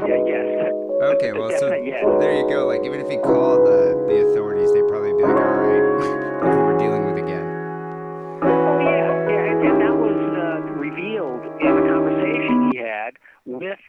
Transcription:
0.01 1.16 G#3 medium
0.01 1.18 D#4 medium
0.06 1.19 F#4 medium
0.06 1.20 B4 medium
0.06 0.84 D#5 medium
0.89 3.24 C#5 medium
2.02 2.88 G#3 medium
2.02 2.89 D#4 medium
2.06 2.90 F#4 medium
2.06 2.92 B4 medium
3.23 4.37 C#3 medium
3.23 4.38 G#3 medium
3.23 4.39 D#4 medium
3.27 4.39 E4 medium
3.27 4.40 F#4 medium
3.27 4.10 B4 medium
3.27 4.41 B4 medium
4.09 6.03 G#4 medium
5.23 6.09 C#3 medium
5.23 6.09 G#3 medium
5.23 6.10 D#4 medium
5.23 6.11 E4 medium
5.28 6.11 F#4 medium
5.28 5.35 C5 medium
5.36 6.15 C#5 medium
6.42 7.57 E3 medium
6.42 7.58 C#4 medium
6.47 7.59 F#4 medium
6.47 7.60 G#4 medium
8.42 9.28 E3 medium
8.42 9.29 C#4 medium
8.46 8.86 F#4 medium
8.46 8.87 B4 medium
8.86 9.07 C#5 medium
8.86 9.07 E5 medium
9.09 9.25 C#5 medium
9.26 9.46 G#4 medium
9.26 9.48 B4 medium
9.48 9.64 E4 medium
9.48 9.86 G#4 medium
9.61 10.76 D#3 medium
9.61 10.78 C#4 medium
9.66 10.79 E4 medium
9.66 10.80 G4 medium
11.62 12.48 D#3 medium
11.62 12.49 C#4 medium
11.66 12.50 E4 medium
11.66 12.52 G4 medium
12.48 12.68 B3 medium

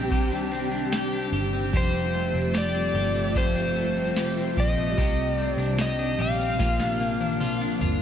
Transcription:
0.00 0.11 A#1 medium
0.00 1.70 D#3 medium
0.00 1.70 G3 medium
0.00 0.51 C4 medium
0.00 1.69 C4 medium
0.00 0.30 D4 medium
0.00 1.70 D4 medium
0.00 0.11 G4 medium
0.00 1.30 G4 medium
0.00 6.56 G4 medium
0.11 1.29 C2 loud
0.11 1.81 C3 medium
0.11 0.92 G4 medium
0.11 kick loud
0.11 ride medium
0.32 0.70 D4 medium
0.52 1.53 C4 medium
0.71 1.11 D4 medium
0.92 1.33 G4 medium
0.92 snare loud
0.92 ride medium
0.92 tambourine medium
1.12 1.81 D4 medium
1.32 1.71 G1 medium
1.32 1.74 G4 medium
1.53 1.94 C4 medium
1.73 2.31 F1 loud
1.73 3.34 F2 medium
1.73 6.56 C3 medium
1.73 6.56 G3 medium
1.73 4.94 A3 medium
1.73 4.94 F4 medium
1.73 2.53 G4 medium
1.73 2.59 C5 medium
1.73 kick loud
1.73 ride medium
1.94 2.33 C4 medium
2.14 3.14 A3 medium
2.34 2.92 F1 medium
2.34 2.74 C4 medium
2.54 2.94 G4 medium
2.54 3.39 D5 medium
2.54 snare loud
2.54 ride soft
2.54 tambourine medium
2.74 3.55 C4 medium
2.94 4.16 G1 medium
2.94 3.35 G4 medium
3.15 3.75 A3 medium
3.35 5.06 F2 medium
3.35 4.17 G4 medium
3.35 4.62 C5 medium
3.35 kick medium
3.35 ride medium
3.56 3.96 C4 medium
3.76 4.76 A3 medium
3.96 4.37 C4 medium
4.16 4.55 F1 loud
4.16 4.57 G4 medium
4.16 snare loud
4.16 ride medium
4.16 tambourine medium
4.37 5.06 C4 medium
4.57 4.95 A#1 medium
4.57 4.97 G4 medium
4.57 5.41 D#5 loud
4.57 kick medium
4.78 5.06 A3 medium
4.97 5.55 C2 loud
4.97 6.59 C3 medium
4.97 6.58 D#3 medium
4.97 8.01 C4 medium
4.97 5.77 G4 medium
4.97 kick loud
4.97 ride medium
5.38 6.38 C4 medium
5.38 5.80 D5 loud
5.57 6.16 C2 medium
5.57 5.98 D4 medium
5.78 6.18 G4 medium
5.78 6.21 D#5 loud
5.78 snare loud
5.78 ride medium
5.78 tambourine medium
5.99 6.68 D4 medium
6.19 6.57 A#1 loud
6.19 6.59 G4 medium
6.19 7.79 F5 loud
6.39 6.68 C4 medium
6.59 7.77 A#1 medium
6.59 8.01 A#2 medium
6.59 8.01 D3 medium
6.59 8.01 F3 medium
6.59 8.01 F4 medium
6.59 7.40 F4 medium
6.59 kick loud
6.59 snare medium
6.59 ride medium
6.80 7.19 D4 medium
6.80 snare medium
7.00 8.00 A#3 medium
7.20 7.60 D4 medium
7.20 high tom medium
7.40 7.81 F4 medium
7.40 mid tom medium
7.40 ride medium
7.61 8.01 D4 medium
7.81 8.01 G1 medium
7.81 8.01 F4 medium
7.81 floor tom loud

